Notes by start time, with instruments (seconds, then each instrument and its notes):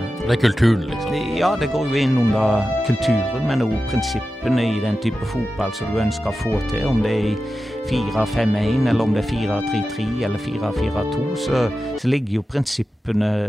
Already playing: nylon-string guitar F#3 C4 D4, violin section D5
0.00 nylon-string guitar A4
0.20 upright bass D2, nylon-string guitar D3 F#3 C4 D4 A4
0.66 nylon-string guitar C4 D4 A4
0.88 upright bass G1, nylon-string guitar G2 D3 G3 B3 D4 G4, violin section B4
1.35 nylon-string guitar G3 B3 D4 G4, violin section E5
1.57 upright bass G1, nylon-string guitar G2 D3 G3 B3 D4 G4
1.85 violin section D5
2.05 nylon-string guitar G3 B3 D4 G4, violin section D5
2.27 upright bass C2, nylon-string guitar C3 G3 C4 E4 G4, violin section E5
2.76 nylon-string guitar G3 C4 E4 G4
2.99 upright bass C2, nylon-string guitar C3 G3 C4 E4 G4, violin section D5
3.48 nylon-string guitar C4 E4 G4, violin section F5
3.70 upright bass C2, nylon-string guitar C3 G3 C4 E4 G4, violin section G5
4.19 nylon-string guitar G3 C4 E4 G4, violin section D5
4.42 upright bass G2, nylon-string guitar C3 G3 C4 E4 G4, violin section E5
4.68 violin section D5
4.90 nylon-string guitar C4 E4 G4, violin section C5
5.12 upright bass G#1, nylon-string guitar G#3 A#3 D#4 G#4, violin section A#4
5.60 nylon-string guitar G#3 A#3 D#4 G#4, violin section D5
5.82 upright bass D#2, nylon-string guitar G#3 A#3 D#4 G#4, violin section F5
6.30 nylon-string guitar A#3 D#4 G#4, violin section D#5
6.52 upright bass F#1, nylon-string guitar F#3 C4 D4 A4, violin section D5
6.99 nylon-string guitar F#3 C4 D4 A4, violin section B4
7.22 upright bass A1, nylon-string guitar F#3 C4 D4 A4, violin section C5
7.69 nylon-string guitar C4 D4 A4, violin section C5
7.92 upright bass G1, nylon-string guitar G2 D3 G3 B3 D4 A4, violin section B4
8.19 violin section D5
8.40 nylon-string guitar G3 B3 D4 A4
8.62 upright bass D2, nylon-string guitar G2 D3 G3 B3 D4 A4, violin section D5
9.11 nylon-string guitar G3 B3 D4 A4, violin section F5
9.28 violin section A5
9.34 upright bass G1, nylon-string guitar G2 D3 G3 B3 D4 G4, violin section G5
9.82 nylon-string guitar G3 B3 D4 G4, violin section D5
10.04 upright bass D2, nylon-string guitar G2 D3 G3 B3 D4 G4, violin section D5
10.52 nylon-string guitar G3 B3 D4 G4, violin section B4
10.75 upright bass D2, nylon-string guitar D3 A3 D4 F#4 A4, violin section A4
11.23 nylon-string guitar A3 D4 F#4 A4, violin section C5
11.47 upright bass A1, nylon-string guitar D3 A3 D4 F#4 A4, violin section D5
11.73 violin section E5
11.93 nylon-string guitar D4 F#4 A4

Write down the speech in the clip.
Det er kulturen, liksom? Ja, det går jo inn under kulturen, men òg prinsippene i den type fotball som du ønsker å få til. Om det er i 4-5-1, eller om det er 4-3-3 eller 4-4-2, så, så ligger jo prinsippene